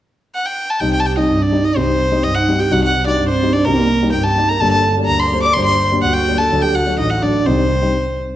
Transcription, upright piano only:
0.81 G3 C4 D#4
1.17 G3 C4 D#4
1.52 G3 C4 D#4
1.76 G3 C4 D#4
2.11 G3 C4 D#4
2.48 G3 C4 D#4
2.71 G3 C4 D#4
3.07 G3 C4 D#4
3.43 G3 C4 D#4
3.67 G3 C4 D#4
4.02 G3 C4 D#4
4.37 G3 C4 D#4
4.61 G3 A#3 D4
4.97 G3 A#3 D4
5.32 G3 A#3 D4
5.56 G3 A#3 D4
5.92 G3 A#3 D4
6.28 G3 A#3 D4
6.51 F#3 A3 D4
6.86 F#3 A3 D4
7.23 F#3 A3 D4
7.47 G3 C4 D#4
7.82 G3 C4 D#4

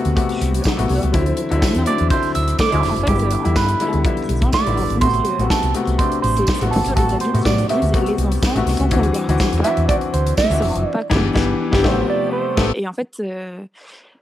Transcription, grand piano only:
Already playing: C3 A3 B3 D4 F#4
0.16 C3 A3 B3 F#4
0.77 C3 A3 B3 F#4
1.13 D3 F#3 C4 E4
1.50 D3 F#3 C4 E4
1.86 D3 F#3 C4 D4
2.11 D3 F#3 C4 E4
2.71 D3 F#3 C4 E4
3.08 D3 G3 B3 E4
3.43 D3 G3 B3 E4
3.80 D3 G3 B3 E4
4.05 D3 G3 B3 E4
4.66 D3 G3 B3 E4
5.02 C3 A3 B3 F#4
5.39 C3 A3 B3 F#4
5.74 C3 A3 B3 F#4
5.99 C3 A3 B3 D4
6.61 C3 A3 B3 F#4
6.96 C3 A3 B3 F#4
7.34 C3 A3 B3 F#4
7.69 C3 A3 B3 F#4
7.94 C3 A3 B3 F#4
8.55 C3 A3 B3 F#4
8.91 E3 C4 D4 F#4
9.29 E3 C4 D4 F#4
9.65 E3 C4 D4 F#4
9.89 E3 C4 D4 F#4
10.51 E3 C4 D4 F#4
11.10 E3 B3 D4 G4
11.34 E3 B3 D4 G4
11.71 E3 B3 D4 G4
11.84 C3 A3 B3 G4
12.57 C3 A3 B3 A4

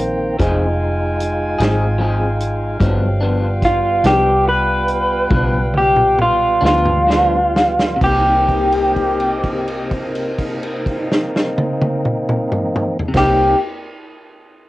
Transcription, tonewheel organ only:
Already playing: D#3 A#3 C4
0.40 G#3 D#4 F4
2.81 F#3 G#3 C4
3.22 G3 B3 F4
8.01 E3 A#3 C4
8.48 A#3 C4 D#4
13.14 A#3 C4 D#4

